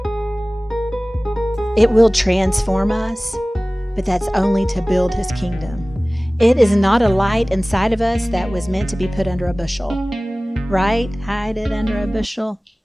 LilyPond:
<<
  \new Staff \with { instrumentName = "Nylon-string guitar" } { \time 4/4 \key fis \mixolydian \tempo 4 = 137 gis'4. ais'8 b'8. gis'16 ais'8 gis'8 | fis'4. gis'8 ais'8 b'4 ais'8 | fis'4. gis'8 ais'8. fis'16 gis'8 fis'8 | r1 |
r1 | r1 | r1 | }
  \new Staff \with { instrumentName = "Synth pluck" } { \clef bass \time 4/4 \key fis \mixolydian r1 | r1 | r1 | b,8 dis2 ais8 gis4 |
b,8 dis2 ais8 gis4 | cis8 fis2 cis'8 ais4 | cis8 fis2 cis'8 ais4 | }
  \new Staff \with { instrumentName = "808-style bass" } { \clef bass \time 4/4 \key fis \mixolydian gis,,2~ gis,,8 gis,,4 b,,8 | fis,,4 cis,16 fis,,16 fis,,4. r4 | fis,,2 e,,8 fis,,4. | gis,,4. dis,2 ais,,8 |
gis,,2~ gis,,8 gis,,4 b,,8 | fis,,4 cis,16 fis,,16 fis,,4. r4 | fis,,2 e,,8 fis,,4. | }
>>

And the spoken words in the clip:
It will transform us, but that's only to build his kingdom. It is not a light inside of us that was meant to be put under a bushel, right? Hide it under a bushel.